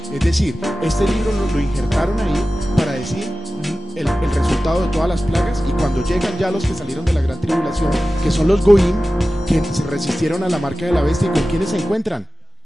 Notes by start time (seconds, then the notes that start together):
Already playing: G3 A#3 D4 F4
0.04 shaker
0.21 D2, kick, closed hi-hat, shaker
0.47 shaker
0.62 G3 A#3 D4 F4, closed hi-hat
0.89 G1, shaker
1.06 snare, open hi-hat, shaker
1.31 triangle, shaker
1.49 closed hi-hat
1.75 shaker
1.91 G1 G3 A#3 D4 F4, kick, closed hi-hat, shaker
2.18 closed hi-hat, shaker
2.35 closed hi-hat, triangle
2.60 F1, triangle, shaker
2.78 snare, closed hi-hat, shaker
3.03 closed hi-hat, shaker
3.21 closed hi-hat
3.45 shaker
3.63 closed hi-hat, shaker
3.89 shaker
4.05 A#1 G3 A#3 D4 F4, kick, closed hi-hat
4.32 D2, closed hi-hat, shaker
4.49 G1, snare, closed hi-hat, shaker
4.75 closed hi-hat, shaker
4.93 closed hi-hat
5.18 shaker
5.34 G1 F3 A#3 D#4 F4, kick, closed hi-hat, shaker
5.60 shaker
5.79 closed hi-hat, triangle
6.04 F1, triangle, shaker
6.21 snare, closed hi-hat, shaker
6.48 shaker
6.64 kick, closed hi-hat
6.89 shaker
7.07 D2, kick, closed hi-hat, shaker
7.32 shaker
7.49 F3 A#3 D#4 F4, closed hi-hat
7.76 G1, shaker
7.92 snare, open hi-hat, shaker
8.18 triangle, shaker
8.35 closed hi-hat
8.61 shaker
8.77 G1 F3 A#3 D#4 F4, kick, closed hi-hat, shaker
9.04 closed hi-hat, shaker
9.21 kick, closed hi-hat, triangle
9.47 F1, triangle, shaker
9.64 closed hi-hat, shaker
9.90 shaker
10.07 snare, closed hi-hat
10.33 shaker
10.49 snare, closed hi-hat, shaker
10.75 shaker
10.91 C2 F3 A#3 D#4 F4
11.19 shaker
11.35 D1, snare, closed hi-hat, shaker
11.61 closed hi-hat, shaker
11.78 closed hi-hat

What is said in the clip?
Es decir, este libro lo, injertaron ahí para decir el, el, resultado de todas las plagas y cuando llegan ya los que salieron de la gran tribulación, que son los Goim, que se resistieron a la marca de la bestia y con quienes se encuentran.